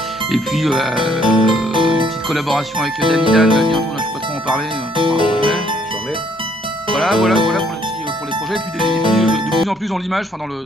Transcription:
0, 0, Header, 1, 2, 480
1, 0, Start_track
1, 0, Key_signature, 0, "minor"
1, 0, Tempo, 1013514
1, 1547, Time_signature, 4, 2, 24, 8
1, 1547, Tempo, 960000
1, 4731, End_track
2, 0, Start_track
2, 0, Title_t, "Harpsichord"
2, 0, Program_c, 0, 6
2, 0, Note_on_c, 0, 76, 61
2, 97, Note_on_c, 0, 84, 76
2, 107, Note_off_c, 0, 76, 0
2, 220, Note_on_c, 0, 72, 56
2, 230, Note_off_c, 0, 84, 0
2, 341, Note_on_c, 0, 81, 59
2, 351, Note_off_c, 0, 72, 0
2, 458, Note_on_c, 0, 76, 61
2, 460, Note_on_c, 0, 52, 53
2, 471, Note_off_c, 0, 81, 0
2, 581, Note_on_c, 0, 45, 62
2, 582, Note_on_c, 0, 81, 55
2, 590, Note_off_c, 0, 52, 0
2, 590, Note_off_c, 0, 76, 0
2, 701, Note_off_c, 0, 45, 0
2, 701, Note_on_c, 0, 72, 60
2, 711, Note_off_c, 0, 81, 0
2, 825, Note_on_c, 0, 81, 59
2, 826, Note_on_c, 0, 52, 54
2, 831, Note_off_c, 0, 72, 0
2, 947, Note_on_c, 0, 76, 56
2, 953, Note_off_c, 0, 81, 0
2, 954, Note_off_c, 0, 52, 0
2, 1062, Note_on_c, 0, 84, 53
2, 1074, Note_off_c, 0, 76, 0
2, 1183, Note_on_c, 0, 72, 51
2, 1192, Note_off_c, 0, 84, 0
2, 1302, Note_on_c, 0, 81, 59
2, 1313, Note_off_c, 0, 72, 0
2, 1429, Note_on_c, 0, 52, 53
2, 1429, Note_on_c, 0, 76, 60
2, 1431, Note_off_c, 0, 81, 0
2, 1541, Note_off_c, 0, 76, 0
2, 1546, Note_on_c, 0, 45, 53
2, 1546, Note_on_c, 0, 76, 47
2, 1547, Note_off_c, 0, 52, 0
2, 1665, Note_off_c, 0, 45, 0
2, 1666, Note_on_c, 0, 52, 34
2, 1666, Note_on_c, 0, 81, 50
2, 1675, Note_off_c, 0, 76, 0
2, 1783, Note_on_c, 0, 79, 41
2, 1796, Note_off_c, 0, 52, 0
2, 1796, Note_off_c, 0, 81, 0
2, 1905, Note_on_c, 0, 81, 45
2, 1909, Note_off_c, 0, 79, 0
2, 2027, Note_on_c, 0, 76, 43
2, 2036, Note_off_c, 0, 81, 0
2, 2151, Note_on_c, 0, 81, 46
2, 2158, Note_off_c, 0, 76, 0
2, 2268, Note_on_c, 0, 76, 40
2, 2280, Note_off_c, 0, 81, 0
2, 2390, Note_on_c, 0, 81, 47
2, 2393, Note_on_c, 0, 52, 41
2, 2399, Note_off_c, 0, 76, 0
2, 2507, Note_on_c, 0, 76, 46
2, 2510, Note_on_c, 0, 44, 54
2, 2514, Note_off_c, 0, 81, 0
2, 2515, Note_off_c, 0, 52, 0
2, 2628, Note_on_c, 0, 56, 39
2, 2628, Note_on_c, 0, 83, 59
2, 2630, Note_off_c, 0, 44, 0
2, 2639, Note_off_c, 0, 76, 0
2, 2754, Note_on_c, 0, 81, 41
2, 2758, Note_off_c, 0, 56, 0
2, 2758, Note_off_c, 0, 83, 0
2, 2868, Note_on_c, 0, 83, 44
2, 2875, Note_off_c, 0, 81, 0
2, 2986, Note_on_c, 0, 76, 41
2, 2998, Note_off_c, 0, 83, 0
2, 3112, Note_on_c, 0, 83, 44
2, 3117, Note_off_c, 0, 76, 0
2, 3232, Note_on_c, 0, 76, 46
2, 3239, Note_off_c, 0, 83, 0
2, 3353, Note_on_c, 0, 56, 43
2, 3353, Note_on_c, 0, 83, 50
2, 3359, Note_off_c, 0, 76, 0
2, 3470, Note_on_c, 0, 45, 50
2, 3472, Note_on_c, 0, 76, 52
2, 3473, Note_off_c, 0, 56, 0
2, 3473, Note_off_c, 0, 83, 0
2, 3587, Note_off_c, 0, 45, 0
2, 3590, Note_on_c, 0, 52, 37
2, 3592, Note_on_c, 0, 81, 57
2, 3598, Note_off_c, 0, 76, 0
2, 3710, Note_on_c, 0, 79, 39
2, 3716, Note_off_c, 0, 52, 0
2, 3717, Note_off_c, 0, 81, 0
2, 3827, Note_on_c, 0, 81, 47
2, 3830, Note_off_c, 0, 79, 0
2, 3949, Note_on_c, 0, 76, 45
2, 3954, Note_off_c, 0, 81, 0
2, 4071, Note_on_c, 0, 81, 47
2, 4075, Note_off_c, 0, 76, 0
2, 4190, Note_on_c, 0, 76, 51
2, 4196, Note_off_c, 0, 81, 0
2, 4311, Note_on_c, 0, 81, 48
2, 4312, Note_on_c, 0, 52, 41
2, 4316, Note_off_c, 0, 76, 0
2, 4436, Note_off_c, 0, 81, 0
2, 4436, Note_on_c, 0, 45, 44
2, 4437, Note_off_c, 0, 52, 0
2, 4437, Note_on_c, 0, 76, 50
2, 4549, Note_off_c, 0, 45, 0
2, 4555, Note_on_c, 0, 81, 54
2, 4559, Note_off_c, 0, 76, 0
2, 4673, Note_on_c, 0, 52, 47
2, 4674, Note_on_c, 0, 79, 42
2, 4677, Note_off_c, 0, 81, 0
2, 4731, Note_off_c, 0, 52, 0
2, 4731, Note_off_c, 0, 79, 0
2, 4731, End_track
0, 0, End_of_file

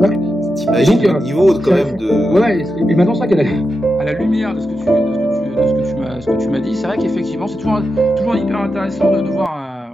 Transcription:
0, 0, Header, 1, 2, 480
1, 0, Start_track
1, 0, Key_signature, -1, "minor"
1, 0, Tempo, 706714
1, 939, Time_signature, 3, 2, 24, 8
1, 1902, Tempo, 689655
1, 6536, End_track
2, 0, Start_track
2, 0, Title_t, "Felt piano"
2, 0, Program_c, 0, 0
2, 0, Control_c, 0, 64, 127
2, 0, Note_on_c, 0, 38, 44
2, 0, Note_on_c, 0, 53, 36
2, 0, Note_on_c, 0, 57, 36
2, 0, Note_on_c, 0, 62, 37
2, 0, Note_on_c, 0, 74, 67
2, 437, Note_off_c, 0, 53, 0
2, 438, Note_off_c, 0, 57, 0
2, 438, Note_off_c, 0, 62, 0
2, 458, Note_on_c, 0, 76, 79
2, 459, Note_off_c, 0, 74, 0
2, 464, Note_on_c, 0, 53, 36
2, 469, Note_on_c, 0, 57, 34
2, 471, Note_on_c, 0, 62, 37
2, 914, Note_off_c, 0, 53, 0
2, 916, Note_off_c, 0, 57, 0
2, 917, Note_off_c, 0, 62, 0
2, 932, Note_on_c, 0, 74, 67
2, 938, Note_off_c, 0, 76, 0
2, 940, Note_off_c, 0, 38, 0
2, 940, Note_on_c, 0, 38, 39
2, 951, Control_c, 0, 64, 0
2, 1065, Control_c, 0, 64, 127
2, 1408, Note_off_c, 0, 38, 0
2, 1418, Note_off_c, 0, 74, 0
2, 1419, Note_on_c, 0, 69, 63
2, 1427, Note_on_c, 0, 53, 35
2, 1429, Note_on_c, 0, 57, 34
2, 1430, Note_on_c, 0, 62, 38
2, 1877, Note_off_c, 0, 53, 0
2, 1878, Note_off_c, 0, 57, 0
2, 1879, Note_off_c, 0, 62, 0
2, 1909, Note_on_c, 0, 53, 41
2, 1911, Note_on_c, 0, 57, 41
2, 1914, Note_on_c, 0, 62, 39
2, 2360, Note_off_c, 0, 53, 0
2, 2361, Note_off_c, 0, 57, 0
2, 2363, Note_off_c, 0, 62, 0
2, 2383, Note_off_c, 0, 69, 0
2, 2389, Note_on_c, 0, 38, 50
2, 2398, Control_c, 0, 64, 0
2, 2510, Control_c, 0, 64, 127
2, 2615, Note_on_c, 0, 72, 77
2, 2851, Note_off_c, 0, 38, 0
2, 2867, Note_on_c, 0, 57, 43
2, 2870, Note_on_c, 0, 60, 39
2, 2875, Note_on_c, 0, 64, 43
2, 3320, Note_off_c, 0, 57, 0
2, 3322, Note_off_c, 0, 60, 0
2, 3324, Note_off_c, 0, 64, 0
2, 3342, Note_off_c, 0, 72, 0
2, 3342, Note_on_c, 0, 74, 93
2, 3350, Note_on_c, 0, 57, 44
2, 3350, Note_on_c, 0, 60, 44
2, 3355, Note_on_c, 0, 64, 51
2, 3806, Note_off_c, 0, 57, 0
2, 3806, Note_off_c, 0, 60, 0
2, 3808, Note_off_c, 0, 64, 0
2, 3827, Note_on_c, 0, 72, 88
2, 3830, Note_off_c, 0, 74, 0
2, 3835, Note_on_c, 0, 38, 52
2, 3846, Control_c, 0, 64, 0
2, 3971, Control_c, 0, 64, 127
2, 4303, Note_off_c, 0, 38, 0
2, 4313, Note_off_c, 0, 72, 0
2, 4315, Note_on_c, 0, 69, 69
2, 4318, Note_on_c, 0, 57, 43
2, 4322, Note_on_c, 0, 60, 45
2, 4327, Note_on_c, 0, 64, 51
2, 4771, Note_off_c, 0, 57, 0
2, 4773, Note_off_c, 0, 60, 0
2, 4775, Note_off_c, 0, 64, 0
2, 4801, Note_on_c, 0, 57, 44
2, 4803, Note_on_c, 0, 60, 43
2, 4807, Note_on_c, 0, 64, 52
2, 5246, Note_off_c, 0, 57, 0
2, 5247, Note_off_c, 0, 60, 0
2, 5249, Note_off_c, 0, 64, 0
2, 5270, Note_on_c, 0, 38, 61
2, 5272, Note_off_c, 0, 69, 0
2, 5284, Control_c, 0, 64, 0
2, 5377, Control_c, 0, 64, 127
2, 5498, Note_on_c, 0, 72, 92
2, 5732, Note_off_c, 0, 38, 0
2, 5752, Note_on_c, 0, 55, 44
2, 5753, Note_on_c, 0, 60, 47
2, 5755, Note_on_c, 0, 64, 45
2, 6198, Note_off_c, 0, 55, 0
2, 6199, Note_off_c, 0, 60, 0
2, 6200, Note_off_c, 0, 64, 0
2, 6218, Note_off_c, 0, 72, 0
2, 6222, Note_on_c, 0, 74, 91
2, 6231, Note_on_c, 0, 60, 40
2, 6232, Note_on_c, 0, 55, 44
2, 6236, Note_on_c, 0, 64, 49
2, 6536, Note_off_c, 0, 55, 0
2, 6536, Note_off_c, 0, 60, 0
2, 6536, Note_off_c, 0, 64, 0
2, 6536, Note_off_c, 0, 74, 0
2, 6536, End_track
0, 0, End_of_file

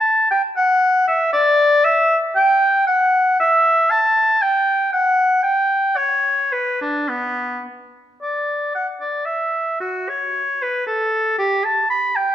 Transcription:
0, 0, Header, 1, 2, 480
1, 0, Start_track
1, 0, Tempo, 513699
1, 284, Time_signature, 3, 2, 24, 8
1, 5083, Tempo, 554529
1, 7483, Tempo, 535236
1, 9403, Tempo, 517688
1, 11251, End_track
2, 0, Start_track
2, 0, Title_t, "Oboe"
2, 0, Program_c, 0, 68
2, 0, Note_on_c, 0, 81, 93
2, 281, Note_off_c, 0, 81, 0
2, 286, Note_on_c, 0, 79, 89
2, 395, Note_off_c, 0, 79, 0
2, 528, Note_on_c, 0, 78, 102
2, 996, Note_off_c, 0, 78, 0
2, 1004, Note_on_c, 0, 76, 89
2, 1236, Note_off_c, 0, 76, 0
2, 1242, Note_on_c, 0, 74, 101
2, 1722, Note_on_c, 0, 76, 105
2, 1736, Note_off_c, 0, 74, 0
2, 2038, Note_off_c, 0, 76, 0
2, 2201, Note_on_c, 0, 79, 107
2, 2649, Note_off_c, 0, 79, 0
2, 2681, Note_on_c, 0, 78, 101
2, 3155, Note_off_c, 0, 78, 0
2, 3175, Note_on_c, 0, 76, 103
2, 3649, Note_on_c, 0, 81, 105
2, 3663, Note_off_c, 0, 76, 0
2, 4129, Note_on_c, 0, 79, 90
2, 4143, Note_off_c, 0, 81, 0
2, 4598, Note_off_c, 0, 79, 0
2, 4604, Note_on_c, 0, 78, 99
2, 5069, Note_off_c, 0, 78, 0
2, 5075, Note_on_c, 0, 79, 99
2, 5537, Note_on_c, 0, 73, 82
2, 5550, Note_off_c, 0, 79, 0
2, 6019, Note_on_c, 0, 71, 73
2, 6032, Note_off_c, 0, 73, 0
2, 6266, Note_off_c, 0, 71, 0
2, 6271, Note_on_c, 0, 62, 72
2, 6508, Note_on_c, 0, 59, 70
2, 6521, Note_off_c, 0, 62, 0
2, 6995, Note_off_c, 0, 59, 0
2, 7488, Note_on_c, 0, 74, 64
2, 7929, Note_off_c, 0, 74, 0
2, 7964, Note_on_c, 0, 78, 66
2, 8068, Note_off_c, 0, 78, 0
2, 8193, Note_on_c, 0, 74, 59
2, 8417, Note_on_c, 0, 76, 65
2, 8431, Note_off_c, 0, 74, 0
2, 8904, Note_off_c, 0, 76, 0
2, 8909, Note_on_c, 0, 66, 62
2, 9162, Note_on_c, 0, 73, 66
2, 9176, Note_off_c, 0, 66, 0
2, 9654, Note_on_c, 0, 71, 64
2, 9668, Note_off_c, 0, 73, 0
2, 9875, Note_off_c, 0, 71, 0
2, 9881, Note_on_c, 0, 69, 68
2, 10351, Note_off_c, 0, 69, 0
2, 10358, Note_on_c, 0, 67, 73
2, 10598, Note_on_c, 0, 81, 76
2, 10611, Note_off_c, 0, 67, 0
2, 10829, Note_off_c, 0, 81, 0
2, 10834, Note_on_c, 0, 83, 84
2, 11079, Note_on_c, 0, 79, 75
2, 11093, Note_off_c, 0, 83, 0
2, 11251, Note_off_c, 0, 79, 0
2, 11251, End_track
0, 0, End_of_file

